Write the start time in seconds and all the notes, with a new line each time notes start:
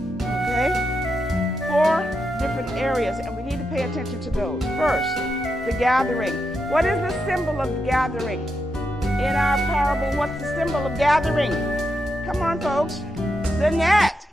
Already playing: F#2 C3 A#3 D4 E4
0.20 B1 B2 A3 D4 F#4 F#5, kick, cross-stick, closed hi-hat
0.47 B1, closed hi-hat
0.75 A3 D4 F#4, cross-stick, closed hi-hat
1.02 E5, kick, closed hi-hat
1.30 F#2 F#3, kick, closed hi-hat
1.57 D5, closed hi-hat
1.84 A3 D4 F#4, cross-stick, closed hi-hat
2.12 B1 F5, kick, closed hi-hat
2.39 A#1 A#3 D4 G#4 C5, kick, closed hi-hat
2.67 A#1 D4 G#4 C5 F5, cross-stick, closed hi-hat
2.95 closed hi-hat
3.23 kick, closed hi-hat
3.51 F2 F3, kick, closed hi-hat
3.78 D4 G#4 C5, cross-stick, closed hi-hat
4.06 closed hi-hat
4.33 E2 C4 G4 B4, kick, closed hi-hat
4.61 A1 A3 F#5, kick, cross-stick, closed hi-hat
4.88 A1, closed hi-hat
5.16 C4 G4 B4, cross-stick, closed hi-hat
5.44 E5, kick, closed hi-hat
5.71 E2 E3, kick, closed hi-hat
5.98 C4 G4 B4 D5, closed hi-hat
6.27 cross-stick, closed hi-hat
6.54 A1 F5, kick, closed hi-hat
6.81 G#1 G#3 C4 F#4 A#4, kick, closed hi-hat
7.09 G#1 D#5, cross-stick, closed hi-hat
7.37 closed hi-hat
7.63 C4 F#4 A#4, kick, closed hi-hat
7.91 D#2 D#3, kick, closed hi-hat
8.19 C4 F#4 A#4, cross-stick, closed hi-hat
8.48 closed hi-hat
8.74 G#1 D4 F#4 B4, kick, closed hi-hat
9.02 G1 G3 F#5, kick, cross-stick, closed hi-hat
9.30 G1, closed hi-hat
9.57 D4 F#4 B4, cross-stick, closed hi-hat
9.85 E5, kick, closed hi-hat
10.12 D2 D3 D4 F#4 B4, kick, closed hi-hat
10.39 D5, closed hi-hat
10.67 D4 F#4 B4 E5, cross-stick, closed hi-hat
10.95 G1 D5, kick, closed hi-hat
11.23 A#1 A#2 G#3 D4 F#4, kick, closed hi-hat
11.50 A#1 G#3 D4 F#4, cross-stick, closed hi-hat
11.79 closed hi-hat
12.06 kick, closed hi-hat
12.33 F#2 A#2, kick, closed hi-hat
12.61 G#3 D4 F#4, cross-stick, closed hi-hat
12.89 closed hi-hat
13.16 A#1 G3 D4 F4 E5, kick, closed hi-hat
13.44 D#2 D#3 D#5, kick, cross-stick, closed hi-hat, shaker
13.71 D#2, closed hi-hat, shaker
13.75 G5
14.00 G3 D4 F4, cross-stick, closed hi-hat, shaker